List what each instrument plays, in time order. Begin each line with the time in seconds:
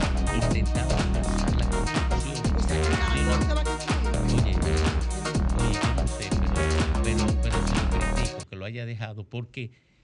Already playing: string section D#3 D#4 F#4 D#5
0.02 wobble bass D#1, kick, snare, clap, closed hi-hat, shekere
0.17 closed hi-hat, shekere
0.27 wobble bass F#1, muted trumpet D#4, closed hi-hat, open hi-hat
0.41 wobble bass D#1, muted trumpet D#4, open hi-hat, shekere
0.51 kick, closed hi-hat, shekere
0.66 closed hi-hat, shekere
0.75 kick, snare, closed hi-hat, open hi-hat
0.90 wobble bass D#1, closed hi-hat, shekere
0.99 kick, snare, clap, closed hi-hat, shekere
1.13 snare, closed hi-hat, shekere
1.23 fm bass D#1, closed hi-hat, open hi-hat
1.38 closed hi-hat, shekere
1.48 fm bass D#1, string section A#4, kick, closed hi-hat, shekere
1.62 closed hi-hat, shekere
1.72 horn section A#3 D#4 F#4 A#4, open hi-hat
1.87 muted trumpet D#4, snare, closed hi-hat, shekere
1.96 muted trumpet D#4, kick, snare, clap, closed hi-hat, shekere
2.11 wobble bass D#1, horn section A#3 D#4 F#4 A#4, closed hi-hat, shekere
2.20 closed hi-hat, open hi-hat
2.35 closed hi-hat, shekere
2.44 fm bass D#1, kick, closed hi-hat, shekere
2.59 shekere
2.69 fm bass D#2, closed hi-hat, open hi-hat
2.83 muted trumpet F#4, snare, closed hi-hat, shekere
2.92 kick, snare, clap, closed hi-hat, shekere
3.08 wobble bass C#2, closed hi-hat, shekere
3.17 closed hi-hat, open hi-hat
3.32 closed hi-hat, shekere
3.41 kick, closed hi-hat, shekere
3.56 closed hi-hat, shekere
3.65 horn section A#3 D#4 F#4 A#4, closed hi-hat, open hi-hat
3.80 closed hi-hat, shekere
3.89 kick, snare, clap, closed hi-hat, shekere
4.04 horn section A#3 D#4 F#4 A#4, closed hi-hat, shekere
4.14 wobble bass D#1, closed hi-hat, open hi-hat
4.28 open hi-hat, shekere
4.38 kick, closed hi-hat, shekere
4.52 fm bass D#1, closed hi-hat, shekere
4.62 fm bass D#2, kick, snare, closed hi-hat, open hi-hat
4.77 closed hi-hat, shekere
4.86 kick, snare, clap, closed hi-hat, shekere
5.01 snare, closed hi-hat, shekere
5.11 closed hi-hat, open hi-hat
5.25 horn section A#3 D#4 F#4 A#4, closed hi-hat, shekere
5.34 fm bass D#1, string section C#5, kick, closed hi-hat, shekere
5.49 closed hi-hat, shekere
5.59 horn section A#3 D#4 F#4 A#4, open hi-hat
5.73 muted trumpet D#4, snare, closed hi-hat, shekere
5.83 kick, snare, clap, closed hi-hat, shekere
5.98 wobble bass D#1, closed hi-hat, shekere
6.07 closed hi-hat, open hi-hat
6.22 closed hi-hat, shekere
6.31 fm bass D#1, kick, closed hi-hat, shekere
6.46 shekere
6.56 fm bass D#2, muted trumpet C#4, snare, closed hi-hat, open hi-hat
6.63 snare, closed hi-hat
6.70 snare, closed hi-hat, shekere
6.75 snare, closed hi-hat
6.79 kick, snare, clap, closed hi-hat, shekere
6.95 wobble bass C#2, closed hi-hat, shekere
7.04 closed hi-hat, open hi-hat
7.18 closed hi-hat, shekere
7.28 kick, closed hi-hat, shekere
7.43 closed hi-hat, shekere
7.52 fm bass D#1, horn section A#3 D#4 F#4 A#4, clap, closed hi-hat, open hi-hat
7.67 closed hi-hat, shekere
7.76 fm bass D#1, kick, snare, clap, closed hi-hat, shekere
7.91 horn section A#3 D#4 F#4 A#4, closed hi-hat, shekere
8.01 muted trumpet D#4, closed hi-hat, open hi-hat
8.16 muted trumpet D#4, open hi-hat, shekere
8.25 closed hi-hat, shekere
8.40 closed hi-hat, shekere